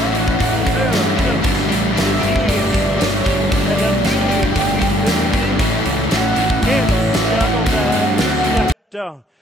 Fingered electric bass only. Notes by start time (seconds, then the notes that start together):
Already playing: A1
0.41 A1
0.67 A1
0.93 G2
1.19 F#1
1.45 G1
1.71 A1
1.97 G1
2.23 G1
2.49 G1
2.74 G1
3.01 G1
3.26 G1
3.53 G1
3.79 B1
4.03 G1
4.56 G1
4.82 G1
5.08 E2
5.34 G1
5.59 A1
5.86 C#2
6.12 A1
6.37 A1
6.63 A1
6.89 A1
7.15 A1
7.41 A1
7.67 D2
7.94 G2
8.21 D2